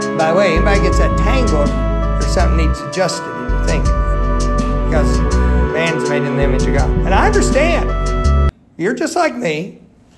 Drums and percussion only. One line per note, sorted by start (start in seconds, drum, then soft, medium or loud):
0.01 shaker medium
0.19 shaker medium
0.74 mid tom medium
0.74 shaker medium
0.92 kick loud
0.92 shaker medium
1.11 mid tom medium
1.47 shaker medium
1.66 snare medium
1.66 shaker medium
2.21 shaker medium
2.39 shaker medium
2.93 shaker medium
3.12 shaker medium
3.68 mid tom medium
3.68 shaker medium
3.85 kick loud
3.85 shaker medium
4.40 shaker medium
4.58 snare loud
4.58 shaker soft
5.13 mid tom medium
5.13 shaker medium
5.31 shaker medium
5.87 shaker medium
6.05 shaker medium
6.59 mid tom medium
6.59 shaker medium
6.78 kick loud
6.78 shaker medium
6.96 mid tom medium
7.33 shaker medium
7.51 snare medium
7.51 shaker medium
8.06 shaker medium
8.25 shaker medium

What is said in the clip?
By the way, anybody gets that tangled or something needs adjusted in your thinking there. Because man's made in the image of God. And I understand. You're just like me.